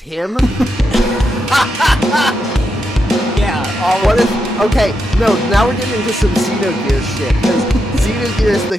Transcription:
0.39 kick, ride
0.66 ride
0.80 kick
0.93 snare, ride
1.20 kick, ride
1.48 ride
1.75 ride
1.88 kick
2.02 snare, ride
2.29 ride
2.43 snare
2.56 kick, ride
2.83 ride
2.96 kick
3.10 snare, ride
3.37 kick, ride
3.64 ride
3.91 ride
4.05 kick
4.18 snare, ride
4.45 ride
4.72 kick, ride
4.99 ride
5.13 kick
5.27 snare, ride
5.54 kick, ride
5.82 ride
6.08 ride
6.22 kick
6.35 snare, ride
6.63 ride
6.89 kick, ride
7.16 ride
7.30 kick
7.43 snare, ride
7.71 kick, ride
7.97 kick, ride
8.25 ride
8.39 kick
8.53 snare

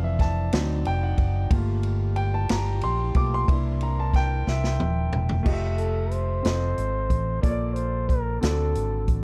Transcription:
Already playing: F1 D3 E3 F3 C4 D4 D5 F5
0.04 E5
0.19 A5, kick, snare, ride
0.52 D2 F#3 C4 D#4 F#4, snare, ride
0.85 F1 G5, ride
1.03 F#5
1.18 F#1, kick, ride
1.50 G1 G3 A3 A#3 F4 G4, kick, ride
1.83 ride
2.16 G5, ride
2.34 A5
2.49 G1 A#5, snare, ride
2.81 A#1 C6, ride
3.14 B1 A3 A#3 F4 D6, kick, ride
3.34 C6
3.47 C2 A#3 C4 D4 E4 A#4, kick, ride
3.81 A#5, ride
4.00 A5
4.14 G5, kick, snare, ride
4.47 C2 E5, snare
4.64 snare
4.80 D#1, high tom
5.13 E1, mid tom
5.29 floor tom
5.43 F1 A3 F4 G4 D#5, kick, crash
5.53 E5
5.78 A4, closed hi-hat
6.11 C5, closed hi-hat
6.43 F1 C4 F4 A4 D#5, snare, closed hi-hat
6.78 G#1, closed hi-hat
7.10 A1, kick, closed hi-hat
7.41 A#1 A#2 A#3 F4 A4 C#5 D5, kick, closed hi-hat
7.51 D5
7.74 C5, closed hi-hat
8.09 A#4, kick, closed hi-hat
8.41 D2 D3 C4 F#4 A4 D5, snare, closed hi-hat
8.75 G#1, closed hi-hat
9.08 A1, kick, closed hi-hat

